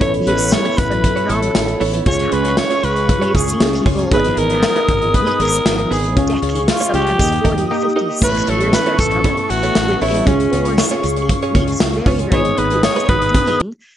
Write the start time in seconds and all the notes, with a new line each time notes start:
Already playing: C#5
0.00 A1 B3 C#4 E4 A4 C#5 E5 B5, kick, closed hi-hat
0.14 muted clean electric guitar stroke, closed hi-hat
0.26 A1 B3 E4 A4 B4 C#5, closed hi-hat
0.39 B3 E4 A4 C#5, closed hi-hat
0.52 C#5, snare, tambourine
0.65 B3 E4 A4 C#5, closed hi-hat
0.77 A1 B4, muted clean electric guitar stroke, kick, closed hi-hat
0.91 muted clean electric guitar stroke, closed hi-hat
1.03 muted clean electric guitar stroke, kick, closed hi-hat
1.16 B3 E4 A4 C#5, closed hi-hat
1.29 A1 B3 E4 A4 C#5, closed hi-hat
1.42 muted clean electric guitar stroke, closed hi-hat
1.55 A1, muted clean electric guitar stroke, snare, tambourine
1.67 muted clean electric guitar stroke, closed hi-hat
1.80 A1 B3 E4 A4 C#5, open hi-hat
1.93 B3 E4 A4 C#5, closed hi-hat
2.05 C#2 C#4 F4 G#4 C#5 F5 C#6, kick, closed hi-hat
2.19 muted clean electric guitar stroke, closed hi-hat
2.32 C#2 C#4 F4 G#4 B4 C#5, closed hi-hat
2.44 C#4 F4 G#4 C#5, closed hi-hat
2.57 C#5, snare, tambourine
2.70 C#4 F4 G#4 C#5, closed hi-hat
2.83 C#2 B4, muted clean electric guitar stroke, closed hi-hat
2.96 muted clean electric guitar stroke, closed hi-hat
3.09 muted clean electric guitar stroke, kick, closed hi-hat
3.22 C#4 F4 G#4 C#5, closed hi-hat
3.35 C#2 C#4 F4 G#4 C#5, kick, closed hi-hat
3.47 muted clean electric guitar stroke, closed hi-hat
3.60 C#2 C#4 F4 G#4, muted clean electric guitar stroke, snare, tambourine
3.73 muted clean electric guitar stroke, closed hi-hat
3.86 C#2 C#4 F4 G#4 C#5, kick, open hi-hat
3.99 C#4 F4 G#4 C#5, closed hi-hat
4.10 G#1 B3 D#4 G#4 B4 D#5 G#5 D#6, kick, closed hi-hat
4.24 muted clean electric guitar stroke, closed hi-hat
4.37 G#1 B3 D#4 G#4 A#4 B4, closed hi-hat
4.50 B3 D#4 G#4 B4, closed hi-hat
4.63 snare, tambourine
4.75 B3 D#4 G#4 B4, closed hi-hat
4.88 G#1, kick, closed hi-hat
5.01 muted clean electric guitar stroke, closed hi-hat
5.14 B4, muted clean electric guitar stroke, kick, closed hi-hat
5.27 B3 D#4 G#4 B4, closed hi-hat
5.39 G#1 B3 D#4 G#4 A#4 B4, closed hi-hat
5.53 muted clean electric guitar stroke, closed hi-hat
5.65 G#1, muted clean electric guitar stroke, snare, tambourine
5.78 muted clean electric guitar stroke, closed hi-hat
5.91 G#1 B3 D#4 G#4 B4, open hi-hat
6.04 B3 D#4 G#4 B4, closed hi-hat
6.16 C#2 C#4 F4 G#4 C#5 F5 C#6, kick, closed hi-hat
6.30 muted clean electric guitar stroke, closed hi-hat
6.42 C#2 C#4 F4 G#4 C#5, closed hi-hat
6.55 C#4 F4 G#4 C#5, closed hi-hat
6.68 F4, muted clean electric guitar stroke, snare, tambourine
6.80 C#4 F4 G#4 C#5, closed hi-hat
6.93 C#2 G#3 C#4 F4 G4, muted clean electric guitar stroke, closed hi-hat
7.06 muted clean electric guitar stroke, closed hi-hat
7.18 D#2 A#3 D#4 G4 A#4 D#5 G5 D#6, muted clean electric guitar stroke, kick, closed hi-hat
7.32 muted clean electric guitar stroke, closed hi-hat
7.44 D#2 D#4 G4 A#4 D#5, kick, closed hi-hat
7.57 muted clean electric guitar stroke, closed hi-hat
7.70 A#3 D#4 G4, muted clean electric guitar stroke
7.83 muted clean electric guitar stroke
7.96 D#4 G4 A#4 D#5
8.09 D#4 G4 A#4 D#5
8.21 A1 A3 B3 C#4 E4 A4 B4 C#5 E5 A5 C#6, kick, crash
8.35 muted clean electric guitar stroke, closed hi-hat
8.47 A1 B3 E4 A4 C#5, closed hi-hat
8.60 B3 E4 A4 C#5, closed hi-hat
8.73 B4, snare, tambourine
8.86 B3 E4 A4 C#5, closed hi-hat
8.98 A1 A4, kick, closed hi-hat
9.11 muted clean electric guitar stroke, closed hi-hat
9.24 B3 E4 A4 C#5, kick, closed hi-hat
9.37 muted clean electric guitar stroke, closed hi-hat
9.50 A1 F#4, muted clean electric guitar stroke, closed hi-hat
9.63 B3 E4 A4 C#5, closed hi-hat
9.75 A1, snare, tambourine
9.88 muted clean electric guitar stroke, closed hi-hat
10.01 A1 B3 E4 A4 C#5, open hi-hat
10.14 B3 E4 A4 C#5, closed hi-hat
10.25 C#2 C#4 F4 G#4 C#5 F5 C#6, kick, closed hi-hat
10.40 muted clean electric guitar stroke, closed hi-hat
10.52 C#2 C#4 F4 G#4 C#5, closed hi-hat
10.65 C#4 F4 G#4 C#5, closed hi-hat
10.78 snare, tambourine
10.91 C#4 F4 G#4 C#5, closed hi-hat
11.04 C#2, muted clean electric guitar stroke, closed hi-hat
11.16 muted clean electric guitar stroke, closed hi-hat
11.29 muted clean electric guitar stroke, kick, closed hi-hat
11.42 C#4 F4 G#4 C#5, closed hi-hat
11.55 C#2 C#4 F4 G#4 C#5, kick, closed hi-hat
11.68 muted clean electric guitar stroke, closed hi-hat
11.80 C#2, muted clean electric guitar stroke, snare, tambourine
11.93 muted clean electric guitar stroke, closed hi-hat
12.06 C#2 C#4 F4 G#4 C#5, kick, open hi-hat
12.19 C#4 F4 G#4 C#5, closed hi-hat
12.30 G#1 B3 D#4 G#4 B4 C#5 D#5 G#5 D#6, kick, closed hi-hat
12.45 closed hi-hat
12.58 G#1 B3 D#4 G#4 B4, closed hi-hat
12.70 B3 D#4 G#4 B4, closed hi-hat
12.83 C#5, snare, tambourine
12.96 B3 D#4 G#4 B4, closed hi-hat
13.09 G#1 B4, muted clean electric guitar stroke, kick, closed hi-hat
13.22 muted clean electric guitar stroke, closed hi-hat
13.35 muted clean electric guitar stroke, kick, closed hi-hat
13.47 B3 D#4 G#4 B4, closed hi-hat